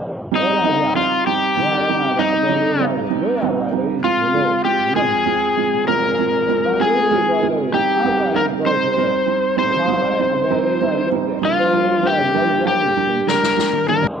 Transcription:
0.31 G3 C4 D#4
0.35 D#4
0.64 G3 C4 D#4
0.95 G3 C4 D#4 F4
1.26 G3 C4 D#4 G4
1.57 G3 C4 D#4
1.89 G3 C4 D#4
2.19 G3 C4 D#4
2.49 G3 C4 D#4
2.80 G3 C4 D#4
3.10 G3 C4 D#4
3.42 G3 C4 D#4
3.72 G3 C4 D#4
4.04 G#3 C4 F4
4.34 G#3 C4 F4
4.64 G#3 C4 F4 G4
4.95 G#3 C4 F4 G#4
5.26 G#3 C4 F4
5.57 G#3 C4 F4
5.88 G#3 C4 F4 A#4
6.19 G#3 C4 F4
6.48 G#3 C4 F4
6.80 G#3 C4 F4 G#4
7.11 G#3 C4 F4
7.43 G#3 C4 F4
7.73 G3 C4 D#4 G4
8.04 G3 C4 D#4
8.35 G3 C4 D#4 A#4
8.65 G3 C4 D#4 C5
8.97 G3 C4 D#4
9.26 G3 C4 D#4
9.57 G3 C4 D#4 C5
9.87 G3 C4 D#4
10.19 G3 C4 D#4
10.50 G3 C4 D#4
10.81 G3 C4 D#4
11.12 G3 C4 D#4
11.41 G3 A#3 D4 F4
11.73 G3 A#3 D4
12.03 G3 A#3 D4
12.07 G4
12.35 G3 A#3 D4
12.65 G3 A#3 D4 G4
12.96 G3 A#3 D4
13.27 G3 A#3 D4 A#4, snare
13.43 snare
13.57 G3 A#3 D4, snare
13.73 high tom
13.88 G3 A#3 D4 A#4, high tom
14.04 mid tom

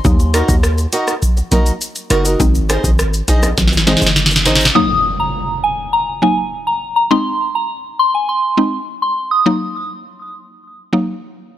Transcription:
0.05 D#2 F#3 A#3 D#4, kick, shaker
0.19 shaker
0.34 D#4 F#4 A#4 D#5, cross-stick, closed hi-hat, shaker
0.48 D#2, kick, shaker
0.63 cross-stick, shaker
0.78 shaker
0.93 D#4 F#4 A#4 D#5, closed hi-hat, shaker
1.08 cross-stick, shaker
1.22 kick, shaker
1.37 muted steel-string acoustic guitar stroke, shaker
1.51 F#3 A#3 D#4 F#4 A#4 D#5, kick, closed hi-hat, shaker
1.66 shaker
1.81 shaker
1.95 shaker
2.10 F#1 D#4 F#4 A#4 D#5, cross-stick, closed hi-hat, shaker
2.25 D#4 F#4 A#4 D#5, shaker
2.40 G#1 G#3 C4 D#4, kick, shaker
2.55 shaker
2.69 D#4 G#4 C5 D#5, cross-stick, closed hi-hat, high timbale, shaker
2.84 G#1, kick, shaker
2.99 cross-stick, shaker
3.14 shaker
3.28 A#1 D#4 G#4 C5 D#5, kick, closed hi-hat, shaker
3.43 cross-stick, high timbale, shaker
3.58 G#1, kick, snare, shaker
3.67 snare
3.72 muted steel-string acoustic guitar stroke, shaker
3.77 snare
3.87 G#3 C4 D#4 G#4 C5 D#5, snare, closed hi-hat, high timbale, shaker
3.97 snare
4.02 F#1, shaker
4.06 snare
4.16 snare, shaker
4.26 snare
4.31 muted steel-string acoustic guitar stroke, shaker
4.36 snare
4.45 G#1 D#4 G#4 C5 D#5, snare, closed hi-hat, shaker
4.55 snare
4.60 shaker
4.65 snare
4.75 F#3 A#3 D#4 D#6, impact
5.20 A#5
5.64 G#5
5.93 A#5
6.22 F#3 A#3 D#4 G#5
6.67 A#5
6.96 A#5
7.11 G#3 C4 D#4 C6
7.55 A#5
7.99 C6
8.15 G#5
8.29 C6
8.57 G#3 C4 D#4
9.02 C6
9.31 D#6
9.46 F#3 A#3 D#4
10.93 F#3 A#3 D#4

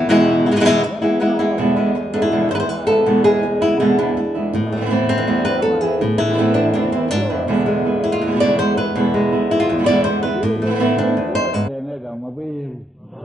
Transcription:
0.09 E2 B2 E3 G#3 B3 E4
0.46 E3 G#3 B3 E4
0.51 B2 E3 G#3 B3 E4
0.56 B2 E3 G#3 B3 E4
0.60 B2 E3 G#3 B3 E4
0.65 E2 B2 E3 G#3 B3 E4
0.83 muted nylon-string guitar stroke
1.02 E3 G#3 B3 E4
1.20 E3 G#3 B3 E4
1.39 E3 G#3 B3 E4
1.58 E2 B2 D3 G#3 B3 E4
1.76 D3 G#3 B3 E4
1.95 muted nylon-string guitar stroke
2.14 D3 G#3 B3 D4 E4
2.22 E4
2.32 E2 B2 D3 G#3 B3 E4
2.50 D3 G#3 B3 E4 C5
2.55 B4
2.60 C5
2.69 B4, muted nylon-string guitar stroke
2.87 D3 G#3 B3 E4 A4
3.06 E2 B2 D3 G#3 B3 E4
3.24 D3 G#3 B3 E4 G#4
3.42 muted nylon-string guitar stroke
3.61 D3 G#3 B3 E4
3.80 E2 B2 D3 G#3 B3 E4
3.98 D3 G#3 B3 D4 E4
4.17 E4, muted nylon-string guitar stroke
4.35 D3 G#3 B3 E4
4.54 A2, muted nylon-string guitar stroke
4.72 A3
4.76 E3 B3 C4 E4
4.81 E3 B3 C4 E4
4.85 E3 B3 C4 E4
4.90 A2 E3 B3 C4 E4
5.09 C4
5.18 D4
5.27 E2 A2 E3 B3 C4 E4
5.45 B3 C4 E4 B4
5.62 A4, muted nylon-string guitar stroke
5.81 B3 C4 E4 G#4
6.01 A2, muted nylon-string guitar stroke
6.18 E3 E4
6.29 E3 B3 C4 E4
6.34 E3 B3 C4 E4
6.38 A2 E3 A3 B3 C4 E4
6.54 D4
6.74 E2 A2 E3 B3 C4 D4 E4
6.92 B3 C4 E4
7.11 G#2 D4, muted nylon-string guitar stroke
7.29 F2 B3 C4 E4
7.47 E2 B2 D3 G#3 B3 E4
7.66 G#3
7.85 D3 G#3 B3 E4
8.04 E4
8.12 F4
8.21 E2, muted nylon-string guitar stroke
8.27 B2 D3 G#3 B3 E4
8.31 B2 D3 G#3 B3 E4
8.36 B2 D3 G#3 B3 E4
8.40 E2 B2 D3 G#3 B3 E4 D5
8.59 D3 G#3 B3 E4 C5
8.77 D3 G#3 B3 E4 B4
8.95 E2 B2 D3 G#3 B3 E4
9.14 G#3
9.32 D3 G#3 B3 E4
9.51 E4
9.60 F4
9.69 E2, muted nylon-string guitar stroke
9.78 B2 D3 G#3 B3 E4
9.83 B2 D3 G#3 B3 E4 D5
9.88 E2 B2 D3 G#3 B3 E4
10.04 D3 G#3 B3 E4 C5
10.23 D3 G#3 B3 E4 B4
10.43 A2, muted nylon-string guitar stroke
10.62 E3 A3
10.66 B3 C4 E4
10.70 E3 B3 C4 E4
10.75 E3 B3 C4 E4
10.79 A2 E3 B3 C4 E4
10.97 B3 C4 D4 E4
11.07 E4
11.17 E2
11.35 C5
11.53 G#2 B4, muted nylon-string guitar stroke

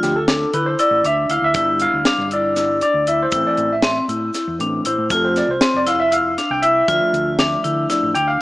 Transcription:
Already playing: F3 A3 D4 F4
0.03 D2 G4, snare, closed hi-hat, shaker
0.16 A4
0.28 D4, snare, closed hi-hat
0.53 D3 E4 B4, closed hi-hat, shaker
0.66 C5
0.79 E4 D5, closed hi-hat, shaker
0.91 A1
1.04 D2 D4 E5, closed hi-hat
1.29 D2 E4 F5, closed hi-hat
1.42 D2 E5
1.53 G1 G3 B3 D4 E4, kick, closed hi-hat, shaker
1.80 F5, closed hi-hat, shaker
1.93 D2
2.05 D4, snare, closed hi-hat
2.18 G1
2.31 E4 D5, closed hi-hat
2.56 G3 B3 D4 E4, snare, closed hi-hat, shaker
2.81 D4 D5, closed hi-hat
2.94 D2
3.07 E4 E5, closed hi-hat, shaker
3.23 C5
3.32 A1 E3 A3 C4 E4, kick, closed hi-hat, shaker
3.47 D5
3.57 A1, closed hi-hat, shaker
3.72 E5
3.82 C4, snare, closed hi-hat
4.08 A2 E4, closed hi-hat, shaker
4.34 E4, snare, closed hi-hat, shaker
4.48 E2
4.59 A1 E3 A3 C4 D4, closed hi-hat
4.85 A1 E4 C5, closed hi-hat
4.98 A2
5.10 F1 F3 A3 C4 F4 A4, kick, closed hi-hat, shaker
5.25 C5
5.36 D5, snare, closed hi-hat, shaker
5.48 C2 C5
5.61 C4, snare, closed hi-hat
5.74 F1 D5
5.87 E4 F5, snare, closed hi-hat, shaker
6.00 E5
6.12 E4 F5, closed hi-hat, shaker
6.38 D4, snare, closed hi-hat
6.50 C2 G5
6.62 E4 E5, closed hi-hat
6.88 D2 F3 A3 D4 F4, kick, closed hi-hat, shaker
7.13 D2, closed hi-hat, shaker
7.39 D4, snare, closed hi-hat
7.64 D3 E4, closed hi-hat, shaker
7.90 F3 A3 D4 E4, snare, closed hi-hat, shaker
8.03 A1
8.15 D2 D4 G5, closed hi-hat
8.28 F5

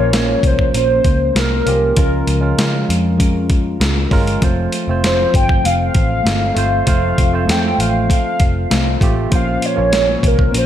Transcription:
Already playing: A#1 A#2 F3 A#3 C#4 F4 C5 C#5
0.00 F4 A#4
0.13 A#3 C#4 F4, snare, closed hi-hat
0.43 C2 C5, kick, closed hi-hat
0.59 kick
0.74 A#1 A#3 C#4 F4 C5, closed hi-hat
0.79 C5
1.04 C#2, kick, closed hi-hat
1.33 C2 A#3 C#4 F4 C5, snare, closed hi-hat
1.39 A#4
1.66 C2 A#3 C#4 F4 G4, closed hi-hat
1.96 C#2 C#3 F3 G#3 C#4 F4 A#4, kick, closed hi-hat
2.27 C#2, closed hi-hat
2.41 G#3 C#4 F4 A#4
2.58 C#3 G#3 C#4 F4 A#4, snare, closed hi-hat
2.89 F2, closed hi-hat
3.18 G#3 C#4 F4 A#4, kick, closed hi-hat
3.50 kick, closed hi-hat
3.80 C#2 G#3 C#4 F4, snare, closed hi-hat
3.84 A#4
4.11 G1 G#3 C#4 F4 A#4, kick, snare, open hi-hat
4.27 closed hi-hat
4.41 F1 F3 A3 C4 F4 C5, kick, closed hi-hat
4.45 F4 A4
4.72 closed hi-hat
4.88 F1 A3 C4 F4 C5
5.04 C5, snare, closed hi-hat
5.33 G1 G5, kick, closed hi-hat
5.49 kick
5.64 F1 A3 C4 F4 A4 F5, closed hi-hat
5.95 A1, kick, closed hi-hat
6.23 G1 A3 C4 F4, snare, closed hi-hat
6.27 A4
6.55 G1 A3 C4 F4 C5, closed hi-hat
6.85 F1 F3 A3 C4 F4 A4 C5 F5, kick, closed hi-hat
7.18 F1, kick, closed hi-hat
7.33 A3 C4 F4 C5
7.45 F2 A3 C4 F4, closed hi-hat
7.50 A4 G5, snare
7.78 A1 F5, closed hi-hat
8.08 A3 C4 F4 A4, kick, closed hi-hat
8.13 F5
8.40 F1, kick, closed hi-hat
8.70 C2 A3 C4 F4 A4, snare, closed hi-hat
9.01 A1 A3 C4 F4 G4, kick, closed hi-hat
9.30 A#1 A#2 F3 A#3 C#4 F4 C5, kick, closed hi-hat
9.35 F4 F5
9.62 C#5, closed hi-hat
9.76 A#1 A#3 C#4 F4 C#5
9.93 snare, closed hi-hat
10.23 C2, kick, closed hi-hat
10.27 A#4
10.39 kick
10.52 A#1 A#3 C#4 F4 C5, closed hi-hat
10.58 C5

